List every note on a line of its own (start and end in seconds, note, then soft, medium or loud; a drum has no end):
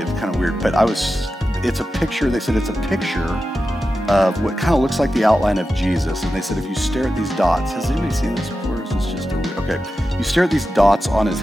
0.00 0.31 C4 medium
0.00 0.31 G#4 medium
0.00 0.31 D#5 medium
0.00 2.44 A#5 medium
0.07 0.18 G#1 loud
0.07 0.23 G#3 medium
0.07 0.33 G#3 medium
0.07 0.23 A#3 medium
0.07 0.23 C4 medium
0.07 0.23 D#4 medium
0.07 closed hi-hat medium
0.20 closed hi-hat medium
0.33 0.45 F#1 loud
0.33 0.98 F#3 medium
0.33 0.44 F#3 medium
0.33 0.59 G#3 loud
0.33 0.98 A#3 medium
0.33 0.98 C#4 medium
0.33 2.46 C#4 medium
0.33 0.98 F#4 medium
0.33 2.46 A#4 medium
0.33 2.46 F#5 medium
0.33 kick loud
0.33 closed hi-hat medium
0.47 0.58 A#3 medium
0.47 closed hi-hat medium
0.60 0.71 F#1 loud
0.60 1.10 F#3 medium
0.60 0.71 C#4 medium
0.60 closed hi-hat medium
0.74 0.85 F#1 loud
0.74 0.84 F#4 loud
0.74 closed hi-hat soft
0.87 0.98 F#5 medium
0.87 snare loud
0.87 closed hi-hat medium
1.00 1.12 F#1 loud
1.00 1.11 A#5 medium
1.00 closed hi-hat medium
1.14 1.25 F#1 loud
1.14 closed hi-hat medium
1.27 1.38 F#6 medium
1.27 closed hi-hat medium
1.41 1.52 F#1 loud
1.41 1.51 C#6 medium
1.41 kick medium
1.41 closed hi-hat medium
1.54 1.65 F#2 medium
1.54 1.65 A#5 loud
1.54 closed hi-hat medium
1.67 1.79 F#1 loud
1.67 closed hi-hat medium
1.81 1.92 F#4 medium
1.81 closed hi-hat medium
1.94 2.05 F#1 loud
1.94 2.05 C#4 loud
1.94 snare loud
1.94 closed hi-hat medium
2.08 2.18 A#3 medium
2.08 closed hi-hat medium
2.21 2.32 F#1 loud
2.21 2.37 F#3 medium
2.21 2.37 A#3 medium
2.21 2.37 C#4 medium
2.21 2.37 F#4 loud
2.21 closed hi-hat medium
2.34 closed hi-hat medium
2.48 2.59 F1 loud
2.48 2.59 G#3 medium
2.48 3.12 G#3 medium
2.48 3.12 C4 medium
2.48 3.12 D#4 medium
2.48 2.73 D#4 loud
2.48 4.60 D#4 medium
2.48 3.12 F4 medium
2.48 4.60 C5 medium
2.48 4.60 F5 medium
2.48 4.60 G#5 loud
2.48 kick loud
2.48 closed hi-hat medium
2.61 2.72 C4 medium
2.61 closed hi-hat medium
2.74 2.86 F1 loud
2.74 3.03 C#4 loud
2.74 2.85 D#4 medium
2.74 closed hi-hat medium
2.88 2.99 F1 loud
2.88 2.99 F4 loud
2.88 closed hi-hat soft
3.01 3.27 C4 loud
3.01 3.12 G#4 medium
3.01 snare loud
3.01 closed hi-hat medium
3.15 3.26 F1 loud
3.15 3.25 C5 medium
3.15 closed hi-hat medium
3.28 3.39 F1 loud
3.28 3.56 C4 loud
3.28 closed hi-hat medium
3.41 3.52 F5 medium
3.41 closed hi-hat medium
3.55 3.66 F1 loud
3.55 3.96 A#3 loud
3.55 3.66 D#5 medium
3.55 kick loud
3.55 closed hi-hat medium
3.68 3.79 F2 loud
3.68 3.79 C5 loud
3.68 closed hi-hat medium
3.82 3.93 F1 loud
3.82 kick loud
3.82 closed hi-hat medium
3.95 4.35 G#3 medium
3.95 4.06 F4 medium
3.95 closed hi-hat medium
4.08 4.20 F1 loud
4.08 4.19 D#4 loud
4.08 snare loud
4.08 closed hi-hat medium
4.22 4.33 C4 medium
4.22 closed hi-hat medium
4.35 4.46 F1 loud
4.35 4.51 G#3 medium
4.35 4.64 G#3 medium
4.35 4.51 C4 medium
4.35 4.51 D#4 medium
4.35 4.51 F4 medium
4.35 closed hi-hat medium
4.49 closed hi-hat medium
4.62 4.73 F#1 loud
4.62 5.26 F#3 medium
4.62 4.73 F#3 medium
4.62 5.26 A#3 medium
4.62 4.88 A#3 loud
4.62 5.26 C#4 medium
4.62 6.74 C#4 medium
4.62 5.26 F#4 medium
4.62 6.74 A#4 medium
4.62 6.74 F#5 medium
4.62 11.01 A#5 loud
4.62 kick loud
4.62 closed hi-hat medium
4.76 4.86 A#3 medium
4.76 closed hi-hat medium
4.89 5.00 F#1 loud
4.89 5.39 A#3 medium
4.89 5.00 C#4 medium
4.89 closed hi-hat medium
5.02 5.13 F#1 loud
5.02 5.13 F#4 medium
5.02 closed hi-hat soft
5.16 5.26 F#5 medium
5.16 snare loud
5.16 closed hi-hat medium
5.29 5.40 F#1 medium
5.29 5.40 A#5 medium
5.29 closed hi-hat medium
5.42 5.54 F#1 loud
5.42 closed hi-hat medium
5.56 5.67 F#6 medium
5.56 closed hi-hat medium
5.69 5.80 F#1 loud
5.69 5.80 C#6 medium
5.69 kick medium
5.69 closed hi-hat medium
5.83 5.94 F#2 medium
5.83 5.94 A#5 loud
5.83 closed hi-hat medium
5.96 6.07 F#1 loud
5.96 6.21 F5 medium
5.96 kick loud
5.96 closed hi-hat medium
6.09 6.20 F#4 medium
6.09 closed hi-hat medium
6.23 6.34 F#1 loud
6.23 6.34 C#4 medium
6.23 6.48 F#5 medium
6.23 snare loud
6.23 closed hi-hat medium
6.36 6.47 A#3 medium
6.36 closed hi-hat medium
6.49 6.61 F#1 loud
6.49 6.66 F#3 loud
6.49 6.66 A#3 medium
6.49 6.66 C#4 medium
6.49 6.66 F#4 loud
6.49 6.75 A#5 medium
6.49 open hi-hat medium
6.63 closed hi-hat medium
6.76 6.87 G#1 loud
6.76 7.40 G#3 medium
6.76 6.87 G#3 medium
6.76 7.40 A#3 medium
6.76 7.40 C4 medium
6.76 8.89 C4 medium
6.76 7.40 D#4 medium
6.76 7.05 D#4 loud
6.76 8.89 G#4 medium
6.76 8.88 D#5 medium
6.76 kick loud
6.76 closed hi-hat medium
6.90 7.01 A#3 medium
6.90 closed hi-hat soft
7.03 7.14 G#1 loud
7.03 7.14 C4 medium
7.03 7.31 C#4 loud
7.03 closed hi-hat medium
7.17 7.28 G#1 loud
7.17 7.27 D#4 loud
7.17 closed hi-hat soft
7.30 7.56 C4 loud
7.30 7.41 G#4 medium
7.30 snare loud
7.30 closed hi-hat medium
7.43 7.54 G#1 medium
7.43 7.54 A#4 medium
7.43 closed hi-hat medium
7.56 7.68 G#1 loud
7.56 7.81 C4 loud
7.56 closed hi-hat medium
7.70 7.81 D#5 medium
7.70 closed hi-hat medium
7.83 7.95 G#1 loud
7.83 8.25 A#3 loud
7.83 7.94 C5 medium
7.83 kick loud
7.83 closed hi-hat medium
7.97 8.08 G#2 medium
7.97 8.08 A#4 loud
7.97 closed hi-hat medium
8.10 8.21 G#1 loud
8.10 kick loud
8.10 closed hi-hat medium
8.23 8.65 F#3 loud
8.23 8.34 D#4 medium
8.23 closed hi-hat medium
8.37 8.48 G#1 loud
8.37 8.48 C4 medium
8.37 snare loud
8.37 closed hi-hat medium
8.50 8.61 A#3 medium
8.50 closed hi-hat medium
8.63 8.75 G#1 loud
8.63 8.90 G#3 medium
8.63 8.80 G#3 medium
8.63 8.80 A#3 medium
8.63 8.80 C4 medium
8.63 8.80 D#4 medium
8.63 closed hi-hat medium
8.77 closed hi-hat medium
8.90 9.02 F#1 loud
8.90 9.55 F#3 medium
8.90 9.01 F#3 medium
8.90 9.02 G#3 loud
8.90 9.55 A#3 medium
8.90 9.55 C#4 medium
8.90 11.03 C#4 medium
8.90 9.55 F#4 medium
8.90 11.03 A#4 medium
8.90 11.03 F#5 medium
8.90 kick loud
8.90 closed hi-hat medium
9.04 9.15 A#3 medium
9.04 closed hi-hat medium
9.17 9.28 F#1 loud
9.17 9.67 F#3 medium
9.17 9.28 C#4 medium
9.17 closed hi-hat medium
9.31 9.42 F#1 loud
9.31 9.42 F#4 loud
9.31 closed hi-hat soft
9.44 9.55 F#5 medium
9.44 snare loud
9.44 closed hi-hat medium
9.57 9.69 F#1 loud
9.57 9.68 A#5 medium
9.57 closed hi-hat medium
9.71 9.82 F#1 loud
9.71 closed hi-hat medium
9.85 9.95 F#6 loud
9.85 closed hi-hat medium
9.98 10.09 F#1 loud
9.98 10.09 C#6 medium
9.98 kick medium
9.98 closed hi-hat medium
10.11 10.22 F#2 loud
10.11 10.22 A#5 loud
10.11 closed hi-hat medium
10.25 10.36 F#1 loud
10.25 closed hi-hat medium
10.38 10.49 F#4 medium
10.38 closed hi-hat medium
10.51 10.63 F#1 loud
10.51 10.62 C#4 loud
10.51 snare loud
10.51 closed hi-hat medium
10.65 10.76 A#3 medium
10.65 closed hi-hat medium
10.78 10.89 F#1 loud
10.78 10.94 F#3 medium
10.78 10.94 A#3 medium
10.78 10.94 C#4 medium
10.78 10.94 F#4 loud
10.78 closed hi-hat medium
10.91 closed hi-hat medium
11.05 11.16 F1 loud
11.05 11.42 G#3 medium
11.05 11.42 G#3 loud
11.05 11.16 G#3 medium
11.05 11.42 C4 medium
11.05 11.42 D#4 medium
11.05 11.42 F4 medium
11.05 11.42 C5 medium
11.05 11.42 F5 medium
11.05 11.42 G#5 medium
11.05 kick loud
11.05 closed hi-hat medium
11.18 11.29 C4 medium
11.18 closed hi-hat medium
11.32 11.42 F1 loud
11.32 11.42 D#4 medium
11.32 closed hi-hat medium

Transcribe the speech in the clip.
It's kind of weird, but I was. It's a picture. They said it's a picture of what kind of looks like the outline of Jesus, and they said if you stare at these dots, has anybody seen this before? is this just a okay? You stare at these dots on his